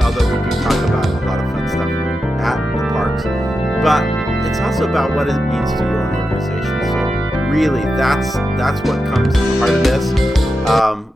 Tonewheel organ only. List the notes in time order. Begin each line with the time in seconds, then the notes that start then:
Already playing: D5
0.21 A3 B3 F4 B4
0.66 A4
0.71 G4
1.06 G4
1.22 C4 D4 E4 G4 B4
1.55 G4 B4 D5
2.05 E4 G4 C5
2.24 G3 A#3 D4 E4
2.58 A#4
2.77 A4
3.09 A#4
3.22 G3 A3 B4 E5
3.27 F3 C4 A4
3.58 A4 C5
5.11 C4 F#4 A4
5.29 F#3 C4 E4
5.62 C4 F#4 A4
6.13 B4 E5
6.31 A3 B3 F4
6.64 F4 B4 D5
7.34 G3 C4 E4 G4 C5
7.86 G4 D5
8.35 A3 B3 F4
9.18 G4
9.35 E3 G3 B3 E4 G4
10.36 D#3 G3 C4 D4 G4
10.42 E3